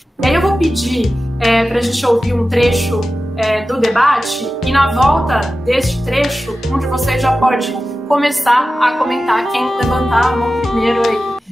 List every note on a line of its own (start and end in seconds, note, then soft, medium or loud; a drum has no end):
0.19 2.57 F3 medium
0.19 2.58 A#3 soft
0.23 1.00 D#2 medium
0.23 2.59 C4 medium
0.23 2.60 D4 soft
0.23 kick medium
0.23 closed hi-hat medium
0.27 2.61 G4 medium
0.64 closed hi-hat soft
1.04 1.84 C2 medium
1.04 kick medium
1.04 closed hi-hat soft
1.44 finger snap medium
1.44 closed hi-hat medium
1.83 2.20 G2 medium
1.83 closed hi-hat soft
2.23 2.59 F#2 medium
2.23 kick medium
2.23 closed hi-hat soft
2.60 4.97 D#3 medium
2.60 4.98 A3 medium
2.60 4.99 C4 medium
2.60 kick medium
2.60 closed hi-hat medium
2.64 4.59 F2 medium
2.64 3.82 D4 medium
2.64 3.83 G4 medium
3.03 closed hi-hat soft
3.43 closed hi-hat soft
3.84 finger snap medium
3.84 closed hi-hat medium
4.22 4.43 D4 soft
4.22 4.42 G4 medium
4.22 closed hi-hat soft
4.44 4.63 D#4 soft
4.44 4.62 A4 medium
4.63 4.99 E2 medium
4.63 4.83 G4 soft
4.63 4.82 C5 medium
4.63 kick medium
4.63 closed hi-hat soft
4.84 5.22 A4 soft
4.84 5.22 D#5 medium
4.99 5.79 D#2 medium
4.99 7.37 F3 medium
4.99 7.39 A#3 medium
4.99 kick medium
4.99 closed hi-hat medium
5.03 7.39 C#4 medium
5.03 7.40 D#4 medium
5.08 6.62 G4 medium
5.43 closed hi-hat soft
5.83 6.60 A#1 medium
5.83 kick medium
5.83 closed hi-hat soft
6.24 finger snap medium
6.24 closed hi-hat medium
6.63 7.00 D#2 medium
6.63 6.82 F4 soft
6.63 6.82 A#4 medium
6.63 closed hi-hat soft
6.84 7.02 G4 medium
6.84 7.02 C5 medium
7.03 7.39 A1 medium
7.03 7.22 G4 soft
7.03 7.22 C#5 medium
7.03 kick medium
7.03 closed hi-hat soft
7.23 7.62 A#4 soft
7.23 7.61 D#5 medium
7.39 9.77 G#3 medium
7.39 9.78 A#3 medium
7.39 7.50 B3 soft
7.46 9.81 G3 medium
7.46 9.80 D#4 medium
7.50 9.82 C4 medium
8.58 8.66 D4 soft
8.65 9.06 D#4 medium
9.04 9.47 F4 medium
9.04 9.41 G#5 medium
9.44 10.26 G4 medium
9.44 9.81 A#5 medium
9.80 11.39 D#2 medium
9.80 11.39 F3 medium
9.80 11.39 A#3 soft
9.80 11.39 C4 soft
9.80 kick medium
9.80 closed hi-hat medium
9.86 11.39 G4 medium
9.86 11.39 D5 soft
10.23 10.66 A#4 medium
10.23 closed hi-hat soft
10.64 11.39 G4 medium
10.64 kick medium
10.64 closed hi-hat soft
11.04 finger snap loud
11.04 closed hi-hat medium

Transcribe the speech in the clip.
E aí eu vou pedir é, para a gente ouvir um trecho é, do debate e na volta deste trecho, um de vocês já pode começar a comentar quem levantar a mão primeiro aí